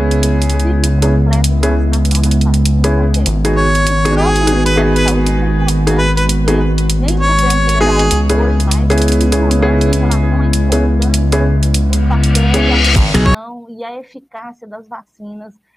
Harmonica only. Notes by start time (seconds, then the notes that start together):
3.56 C#5
4.16 G#4
4.66 B4
4.96 B4
5.98 B4
6.17 B4
7.20 C#5
7.80 G#4
13.25 C#5